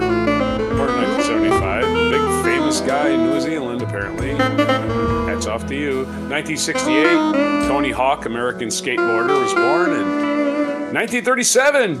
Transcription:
tenor saxophone
Already playing: F#4
0.09 F4
0.27 D4
0.40 C4
0.59 A3
0.70 A#3
0.88 B3
1.02 C4
1.18 D4
1.34 E4
1.51 G4
1.82 A4
1.95 A#4
2.12 A4
2.27 G4
2.44 F4
2.59 D#4
2.75 G3
2.87 C4
3.04 E4
4.30 A3
4.39 C4
4.58 D4
4.69 C4
4.89 A#3
6.75 C4
6.86 D#4
7.04 F4
7.15 D#4
7.33 D4
8.98 F4
9.28 G4
9.56 F4
9.87 D4

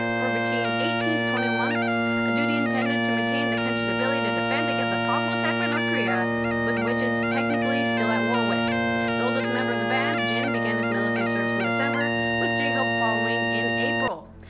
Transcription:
bagpipes
Already playing: A#2 A#3 C5
0.65 A#4
1.01 D5
1.37 G5
1.71 A#5
1.75 F5
1.82 G5
1.88 F5
2.66 D#5
2.82 D5 F5
3.58 A#4
5.73 F5
5.77 D5
6.08 F5
6.15 D#5
6.45 F5
6.51 D#5
6.77 G5
6.81 F5
6.88 D#5
7.23 F5
7.31 G5
7.38 F5
7.50 G5
7.54 D#5
7.62 D5
7.98 C5
8.34 A#4
8.68 C5 D5
9.08 A#4
9.40 C5
9.44 G#4
10.14 F5
10.18 D5
10.44 G5
10.48 F5
10.54 D#5
10.83 F5
10.92 D#5
11.16 G5
11.21 F5
11.27 D#5
11.60 F5 G5
11.94 C6
12.01 A#5

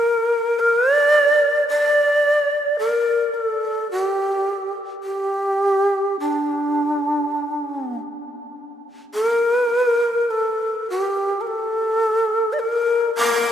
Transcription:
shakuhachi
Already playing: A#4
0.59 A#4
0.95 D5
1.69 D5
2.79 A#4
3.34 A#4
3.45 A4
3.91 G4
5.03 G4
6.20 D4
9.14 A#4
10.31 A4
10.90 G4
11.41 A#4
11.47 A4
12.53 D5
12.59 A#4
13.16 A#4

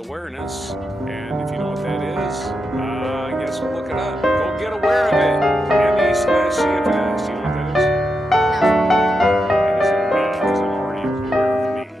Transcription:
grand piano
0.38 C2
0.70 G2
1.00 C3
1.30 D3
1.58 G3
1.87 D3
2.16 C2
2.44 G#2
2.73 C3
3.02 C4
3.32 D#4
3.62 C4
3.91 C2
4.24 D#4 C5
4.83 G4 D#5
5.11 D3 C4 D4 G4 D5
5.42 G#4 F5
5.70 C2 G#4 D#5
5.99 F4 D5
6.28 D#4 C5
6.58 D4 A#4
6.86 G#3 A#3 C4 D#4 C5
7.44 D2
7.75 F#4 D5
8.32 A4 F#5
8.62 F#3 A3 D4 A4 E5
8.90 A4 F#5
9.20 G2 B4 F5
9.50 G4 D#5
9.80 G4 D5
10.11 D#4 C5
10.41 G3 B3 D4 G4 D5
11.04 C3
11.32 G4 D#5

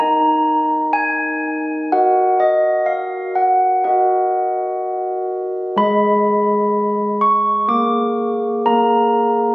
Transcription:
handbells
Already playing: A#4
0.00 D#4 D#5 A#5
0.93 G#5
1.92 F#4 A#4 D#5 F#5
2.40 D#5
2.86 F5
3.35 F#5
3.84 F#4 A#4 D#5 F#5
5.76 G#3 G#4 D#5 B5
7.21 C#6
7.68 A#3 G#4 A#4 D6
8.66 A#3 G#4 A#4 A#5

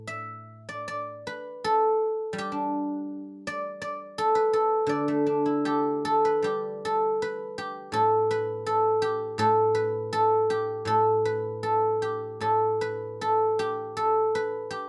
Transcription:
guzheng
Already playing: A2 A4 B4 D5
0.07 E5
0.69 D5
0.88 D5
1.27 B4
1.64 A4
2.33 G3
2.38 G4
2.52 D4
3.47 D5
3.82 D5
4.18 A4
4.35 B4
4.53 A4
4.87 D3 D5
5.08 A3
5.27 D4
5.46 E4
5.65 G4 A4
6.05 A4
6.25 B4
6.42 G3 G4
6.85 A4
7.22 B4
7.58 G4
7.92 A2 A4
8.31 B4
8.66 A4
9.02 G4
9.38 A2 A4
9.75 B4
10.13 A4
10.50 G4
10.85 A2 A4
11.25 B4
11.63 A4
12.02 G4
12.41 A2 A4
12.81 B4
13.21 A4
13.59 G4
13.97 A4
14.35 B4
14.71 G4

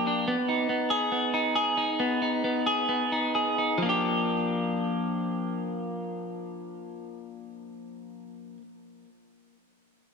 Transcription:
clean electric guitar
Already playing: F3 A#3 G4
0.07 D4
0.28 B3
0.49 D#4
0.69 B3
0.90 G#4
1.12 B3
1.34 D#4
1.55 G#4
1.77 D#4
2.00 B3
2.22 D#4
2.44 B3
2.66 G#4
2.89 B3
3.12 D#4
3.35 G#4
3.58 D#4
3.78 F3
3.82 A#3 D4
3.89 G4

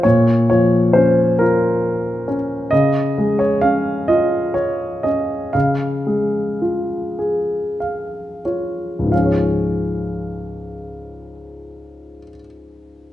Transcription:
grand piano
0.03 A#2 C#5
0.50 F3 C#5
0.93 C#4 C5
1.39 F4 A#4
2.28 C#4
2.71 C#3 D#5
3.18 G#3
3.39 C#5
3.61 C#4 F5
4.08 F4 D#5
4.54 C#5
5.03 C#4 D#5
5.53 C#3 F5
6.07 G#3
6.62 F4
7.19 G#4
7.80 F5
8.45 F4 C#5
8.99 C#2
9.04 G#2
9.10 F3 F5
9.15 C#4
9.21 G#4
9.26 C#5

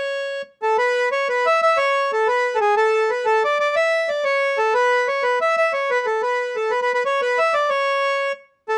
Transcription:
accordion
Already playing: C#5
0.62 A4
0.78 B4
1.12 C#5
1.29 B4
1.46 E5
1.62 E5
1.77 C#5
2.13 A4
2.27 B4
2.55 A4
2.61 G#4
2.77 A4
3.10 B4
3.25 A4
3.45 D5
3.60 D5
3.76 E5
4.09 D5
4.24 C#5
4.58 A4
4.74 B4
5.08 C#5
5.23 B4
5.41 E5
5.57 E5
5.73 C#5
5.91 B4
6.06 A4
6.22 B4
6.56 A4
6.71 B4
6.82 B4
6.94 B4
7.06 C#5
7.22 B4
7.38 E5
7.54 D5
7.70 C#5
8.69 A4

